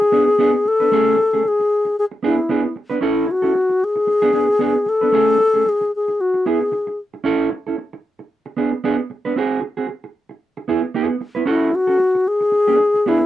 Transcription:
Already playing: G#4
0.01 muted clean electric guitar stroke
0.12 B3 D4 G#4
0.27 muted clean electric guitar stroke
0.39 B3 D4 G#4
0.53 muted clean electric guitar stroke
0.65 A4, muted clean electric guitar stroke
0.80 B3 D4 B4
0.92 A3 C#4 G#4
1.19 muted clean electric guitar stroke
1.33 A3 C#4 G#4
1.45 G#4, muted clean electric guitar stroke
1.60 muted clean electric guitar stroke
1.85 muted clean electric guitar stroke
1.99 G#4
2.12 muted clean electric guitar stroke
2.23 B3 D4 E4 G#4
2.38 muted clean electric guitar stroke
2.49 B3 D4 G#4
2.64 muted clean electric guitar stroke
2.76 muted clean electric guitar stroke
2.90 B3 D4 B4
3.01 C#4 E4 A4
3.28 F#4, muted clean electric guitar stroke
3.42 C#4 E4 A4
3.55 muted clean electric guitar stroke
3.69 muted clean electric guitar stroke
3.84 G#4
3.96 muted clean electric guitar stroke
4.07 muted clean electric guitar stroke
4.22 B3 D4 G#4
4.33 B3 D4 G#4
4.49 muted clean electric guitar stroke
4.59 B3 D4 G#4
4.75 muted clean electric guitar stroke
4.86 A4, muted clean electric guitar stroke
5.01 B3 D4 B4
5.12 A3 C#4 G#4
5.40 muted clean electric guitar stroke
5.54 A3 C#4 G#4
5.66 G#4, muted clean electric guitar stroke
5.81 muted clean electric guitar stroke
5.96 G#4
6.08 muted clean electric guitar stroke
6.21 F#4
6.34 muted clean electric guitar stroke
6.46 B3 E4 G#4
6.61 muted clean electric guitar stroke
6.72 muted clean electric guitar stroke
6.87 muted clean electric guitar stroke
7.14 muted clean electric guitar stroke
7.24 C#4 E4 A4
7.52 muted clean electric guitar stroke
7.67 C#4 E4 A4
7.78 muted clean electric guitar stroke
7.93 muted clean electric guitar stroke
8.19 muted clean electric guitar stroke
8.46 muted clean electric guitar stroke
8.57 B3 D4 G#4
8.73 muted clean electric guitar stroke
8.84 B3 D4 G#4
8.98 muted clean electric guitar stroke
9.10 muted clean electric guitar stroke
9.25 B3 D4 B4
9.36 C4 F#4 G#4
9.62 muted clean electric guitar stroke
9.77 C4 F#4 G#4
9.89 muted clean electric guitar stroke
10.04 muted clean electric guitar stroke
10.29 muted clean electric guitar stroke
10.57 muted clean electric guitar stroke
10.68 B3 E4 G#4
10.83 muted clean electric guitar stroke
10.94 B3 E4 G#4
11.09 muted clean electric guitar stroke
11.21 muted clean electric guitar stroke
11.35 B3 E4 B4
11.46 C#4 E4 F#4 A4
11.73 F#4, muted clean electric guitar stroke
11.87 C#4 F#4 A4
12.00 muted clean electric guitar stroke
12.15 muted clean electric guitar stroke
12.28 G#4
12.41 muted clean electric guitar stroke
12.52 muted clean electric guitar stroke
12.67 B3 D4 G#4
12.80 muted clean electric guitar stroke
12.94 muted clean electric guitar stroke
13.06 B3 D4 E4 G#4
13.21 muted clean electric guitar stroke

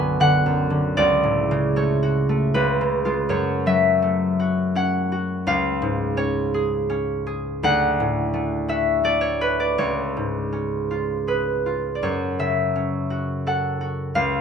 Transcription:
Already playing: B1 F#2 D3 B3 F#4 F#5 G#5 A5
0.20 D3 F#5
0.46 F#2
0.70 D3
0.97 C#2 D5
1.23 A2
1.51 C#3
1.76 A3 C#5
2.03 F#4
2.29 A3
2.54 C#2 B4
2.81 C#3
3.05 G#3 F4
3.29 F#2 C#5
3.66 F#3 E5
4.02 A3
4.40 F#4
4.75 C#4 F#5
5.12 F#4
5.47 C#2 F5
5.82 G#2
6.17 C#4 C#5
6.54 G#4
6.90 C#4
7.27 G#4
7.63 D2 F#5
8.00 A2
8.34 A3
8.68 F#4 E5
9.04 A3 D5
9.21 C#5
9.41 F#4 B4
9.60 D5
9.78 C#2 C#5
10.17 G#2
10.52 C#4
10.91 F4
11.27 G#4 B4
11.66 F4
11.95 D5
12.03 F#2 C#5
12.39 C#3 E5
12.76 C#4
13.10 F#4
13.47 A4 F#5
13.81 F#4
14.15 C#2 F5

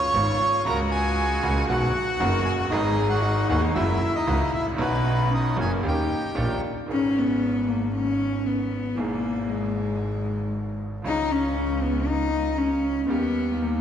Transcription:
Already playing: F4 C#5 C#6
0.14 G#1 G#2 C#3 G#3 B3 F4
0.65 C#2 C#3 G#3 A#3 F#4 A#5
0.69 F#4 A#4
0.91 G#4 G#5
1.43 C#2 C#3 G#3 A#3 F#4
1.68 B1 B2 D#3 F#3 B3 F#4 F#5
1.72 F#4
2.20 F#1 F#2 D#3 F#3 B3 F#4
2.45 F#1 G#4 G#5
2.52 F1
2.59 F#1 F#4 F#5
2.65 G1
2.70 G#1 G#2 D#3 G#3 B3 D#4 G#4 D#5
2.74 G#4
3.10 F#4 F#5
3.22 D#4
3.49 D#1 D#2 D#3 G#3 B3 F#4 G#4 F#5
3.75 F#1 F#2 C#3 F#3 G#3 A#3 E4 F#4 E5
4.15 D#4 D#5
4.27 C#2 C#3 G#3 A#3 F#4
4.54 A1 E4 E5
4.59 G#1
4.66 A1
4.72 A#1
4.76 B1 B2 D#3 B3 C#4 D#4
4.81 B3 F#4 B4
5.31 C#4 D#4 D#5
5.57 F#1 F#2 D#3 B3 C#4 F#4
5.61 G#4 G#5
5.83 D#2 D#3 A#3 C#4 D#4 G4
5.88 G4 G5
6.35 A#1 A#2 D#3 A#3 C#4 G4
6.86 G#1 G#2 D#3 B3 G#4 A#4
6.92 C#4
7.19 B3
7.68 A#3
7.95 C#4
8.46 B3
8.95 G#1 G#2 B2 E3 G#3 A#3
8.99 G#4
9.49 G#3
11.02 C#2 C#3 F3 G#3 C#4
11.06 D#4 G#4
11.32 C#4
11.83 B3
12.07 D#4
12.58 C#4
13.07 D#2 D#3 G3 B3 G4 A#4
13.61 A#3

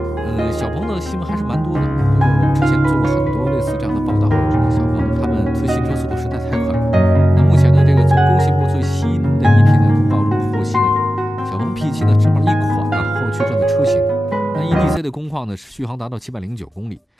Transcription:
Already playing: D#2 D#3 G#3 A#3 C4 F4 A#4 C5 D#5
0.17 G#4
0.38 F4 D#5
0.61 G#4
0.82 F4
1.06 C4
1.29 G#3
1.52 D#3
1.75 C#2
1.99 G#2
2.21 B3 G#5
2.42 D#4
2.62 F4 F5
2.84 B4
3.04 F4 C#5
3.26 B4
3.46 F4
3.67 D#4
3.89 B3
4.09 G#2
4.30 D#2 A#4
4.54 A#2
4.76 A#3
4.99 C#4
5.24 F#4
5.46 C#4
5.68 F#4 D#5
5.90 C#4
6.11 F#4
6.31 C#4
6.52 A#3 C#5
6.74 A#2
6.93 F#2 D#5
7.15 C#3
7.36 A#3
7.57 C#4
7.77 G#4
7.97 A#4
8.11 G#5
8.17 G#4 F#5
8.38 A#4
8.61 G#4
8.82 C#4
9.02 A#3
9.24 C#3
9.44 G#2 G#5
9.66 D#3
9.89 A#3
10.10 C4
10.31 F#4
10.53 A#4
10.74 F#4 C6
10.96 A#4
11.18 F#4
11.38 C4
11.59 A#3
11.81 D#3
12.01 G#2
12.24 D#3
12.47 G#3 G#5
12.70 B3
12.92 F4 F5
13.15 G#4
13.39 F4 C#5
13.62 G#4
13.87 F4
14.09 B3
14.31 G#3 B4
14.54 D#3
14.71 D#2 F#3 C#4 F4
14.76 D#5

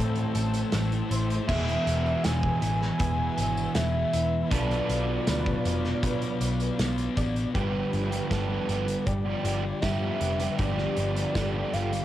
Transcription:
Already playing: A2 A3 C4 E4 A4 C5 G5 A5 E6
0.00 E3 A3
0.16 closed hi-hat
0.35 A1 A4, closed hi-hat, tambourine
0.54 closed hi-hat, tambourine
0.72 A1 A2 E3 A3, snare, closed hi-hat, tambourine
0.92 closed hi-hat
1.10 A1 E3 A3 C5, closed hi-hat, tambourine
1.30 closed hi-hat
1.47 E1 E2 B2 E3 G#3 B3 E4 G#4 B4 E5 G#5, kick, crash
1.69 closed hi-hat
1.87 E1, closed hi-hat, tambourine
2.06 tambourine
2.24 E1 G#4 G#5, snare, closed hi-hat, tambourine
2.43 kick
2.61 A1 B2 E3, closed hi-hat, tambourine
2.82 snare
2.99 E1 E2 B2 E3 G#4 G#5, kick, closed hi-hat
3.38 G#1 G#4, closed hi-hat, tambourine
3.57 tambourine
3.74 E1 E2 B2 E3 E5, snare, closed hi-hat, tambourine
3.92 E5
4.13 E1 B2 E3 B4, closed hi-hat, tambourine
4.50 B1 B2 F#3 B3 D4 F4 A4 B4 D5 F5 D6, kick, closed hi-hat, tambourine
4.71 closed hi-hat
4.89 B1, closed hi-hat, tambourine
5.27 D2 B4, snare, closed hi-hat, tambourine
5.46 kick, tambourine
5.64 F1 F#3 B3, closed hi-hat, tambourine
5.85 snare, tambourine
6.02 B2 F#3 B3 B4, kick, closed hi-hat, tambourine
6.22 closed hi-hat
6.41 B1 B4, closed hi-hat, tambourine
6.60 closed hi-hat, tambourine
6.78 B1 B2 F#3 B3, snare, closed hi-hat, tambourine
6.98 closed hi-hat, tambourine
7.16 A1 F#3 B3 D5, kick, closed hi-hat, tambourine
7.36 closed hi-hat, tambourine
7.54 G1 G2 D3 F3 G3 B3 F4 G4 B4 D5 B5, kick, closed hi-hat
7.92 G1 G2 D3 G3, closed hi-hat
8.10 D3 G3, closed hi-hat
8.29 G1 G2 D3 F3 G3 B3 G4 A4 B4, kick, snare, closed hi-hat, tambourine
8.48 D3 G3
8.68 G1 F3 G3 B3 G4, closed hi-hat
8.86 D3 G3, muted overdriven electric guitar stroke, closed hi-hat
9.06 G1 G4 D5, kick, closed hi-hat
9.24 D3 F3 G3 B3 G4
9.44 G1 G2 D3 F3 G3 B3 G4, closed hi-hat
9.63 D3 G3, muted overdriven electric guitar stroke
9.81 G2 D3 F3 G3 B3 E5, kick, snare, closed hi-hat, tambourine
9.85 G4
10.19 F1 G2 D3 F3 G3 B3 G4 B4, closed hi-hat
10.39 D3 G3 B3 G4, closed hi-hat
10.43 F3
10.57 G1 G2 D3 F3 G3 B3 G4 D5, kick, closed hi-hat
10.61 G4
10.78 snare
10.96 G1 G2 D3 G3, closed hi-hat
11.15 D3 G3, closed hi-hat
11.35 G1 G2 D3 F3 G3 B3 G4 A4, kick, snare, closed hi-hat, tambourine
11.54 D3 G3
11.73 G1 F3 G3 B3 G4 F5, closed hi-hat
11.92 D3 G3, muted overdriven electric guitar stroke, closed hi-hat

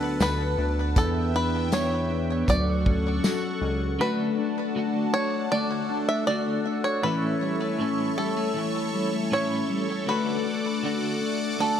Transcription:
Already playing: D2 F#3 B3 D4 A4 B4 F#5 A5
0.20 D2 A4 B4, snare, closed hi-hat, tambourine
0.58 D2 D4
0.96 E2 B3 A4 E5 G5, kick, closed hi-hat
1.34 D4 B4
1.72 B3 C#5, snare, closed hi-hat, tambourine
2.10 D4
2.48 D2 F#3 A4 D5 F#5 C#6, kick, closed hi-hat
2.85 C#4, kick
3.23 F#4, snare, closed hi-hat, tambourine
3.61 C#2 C#4
3.99 D3 A3 D4 F#4 A4 B4 F#5 A5
4.37 D4 F#4
4.41 A3
4.75 D3 A3 D4 F#4
5.13 D4 F#4 C#5
5.18 A3
5.51 D3 A3 D4 D5
5.56 F#4
5.89 D4 F#4
5.93 A3
6.09 E5
6.27 D3 A3 D4 F#4 D5
6.65 D4 F#4
6.69 A3
6.84 C#5
7.02 A2 E3 A3 C#4 E4 B4 C#5 E5 C#6
7.40 G3 C#4 E4
7.45 A3
7.61 A3
7.79 A2 E3 A3 C#4 E4
8.16 G3 C#4 E4 A4
8.20 A3
8.37 A3
8.54 E3 A3 C#4
8.59 E4
8.93 G3 C#4 E4
8.97 A3
9.13 A3
9.31 A2 E3 A3 C#4 E4 C#5
9.68 G3 C#4 E4
9.72 A3
9.88 A3
10.06 D3 A3 D4 F#4 B4 D5 F#5 D6
10.44 D4 F#4
10.49 A3
10.83 D3 A3 D4 F#4
11.20 D4 F#4
11.25 A3
11.59 D3 A3 D4 A4
11.63 F#4

